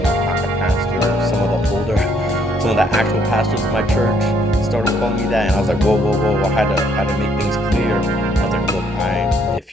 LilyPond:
<<
  \new Staff \with { instrumentName = "String section" } { \time 6/8 \key des \major \tempo 4. = 63 << { <bes' f'' aes''>4. <ces' d'' bes''>4. | <ees'' f'' des'''>4. <ees'' ges'' c'''>4. | <des'' f''>4. ges''4. | f''2.~ |
f''2. | } \\ { ges'4. r4. | des''4. aes''4.~ | aes''4. bes''4. | c'''2. |
bes''2. | } >> }
  \new Staff \with { instrumentName = "Tine electric piano" } { \time 6/8 \key des \major <bes ges' aes' f''>4. <ces' aes' bes' d''>4. | <des' f' ges' ees''>4. <aes ees' ges' c''>4. | <aes des' f' des''>4. <aes des' ges' a' bes'>4. | <aes des' f' c''>2. |
<aes des' f' bes'>2. | }
  \new Staff \with { instrumentName = "Tine electric piano" } { \time 6/8 \key des \major r4. bes,4. | r4. aes,4. | aes,4. aes,4. | des4. r4. |
bes,4. r8 <c'' aes''>16 <aes' f''>8 <f' des''>16 | }
  \new Staff \with { instrumentName = "Tonewheel organ" } { \time 6/8 \key des \major << { bes'2 r4 | r8 ges'4 ges'4. | f'4 r2 | r8 aes'4 des''4 c''8 |
bes'4. r4. | } \\ { ges'2 r4 | r8 <bes des'>4 <c' ees'>4. | des'4. r4. | r8 <des' f'>4 <f' aes'>4. |
<des' f'>4. r4. | } >> }
  \new Staff \with { instrumentName = "Tonewheel organ" } { \time 6/8 \key des \major <aes bes f''>4. <aes ces' d'>4. | <ges des' f''>8 r4 <ges bes>4. | <f aes>4. <ges bes des'>4. | <ees f c''>4. r4. |
<des aes c''>4. r4. | }
  \new Staff \with { instrumentName = "Fingered electric bass" } { \clef bass \time 6/8 \key des \major ges,,4. bes,,4 f,,8 | ges,,4. aes,,4 ges,,8 | aes,,4. aes,,4 c,8 | des,2~ des,8 aes,,8 |
bes,,2~ bes,,8 f,,8 | }
  \new DrumStaff \with { instrumentName = "Drums" } \drummode { \time 6/8 <hh bd>8 hh8 <hh bd>8 <hh ss>8 hh8 <hh bd>8 | <hh bd>8 hh8 hh8 <hh ss>8 hh8 hh8 | <hh bd>8 hh8 <hh bd>8 <hh ss>8 hh8 <hh bd>8 | <hh bd>8 hh8 hh8 <hh ss>8 hh8 hh8 |
<hh bd>8 hh8 <hh bd>8 <hh ss>8 hh8 <hh bd>8 | }
>>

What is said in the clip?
me pocket pastor. Some of the older some of the actual pastors of my church started calling me that. And i was like whoa whoa whoa. I had to i had to make things clear. I was like look i if